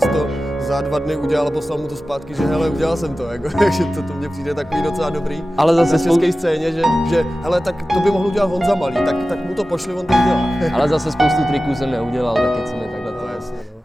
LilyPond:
<<
  \new Staff \with { instrumentName = "Grand piano" } { \time 9/8 \key fis \major \tempo 4. = 53 cis''1 r8 | ais''4. gis''4. fis''4. | ais''4. gis''4 eis''8 dis''4. | gis''4. fis''4. dis''4. | }
  \new Staff \with { instrumentName = "Grand piano" } { \time 9/8 \key fis \major cis,4. <cis' ais'>4. <cis, eis cis' gis'>4. | fis,4. fis4. <cis' fis'>4. | dis,4. fis4. <cis' fis'>4. | b,,4. dis4. <b fis'>4. | }
>>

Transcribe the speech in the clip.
jsi to za dva dny udělal a poslal mu to zpátky, že hele, udělal jsem to, jako, takže to, to mně přijde takový docela dobrý. Ale Na zase, spou- české scéně, že, že hele, tak to by mohl udělat Honza Malý, tak, tak mu to pošli, on to udělá. ale zase spoustu triků jsem neudělal, taky co mi takhle No, to. jasně, no.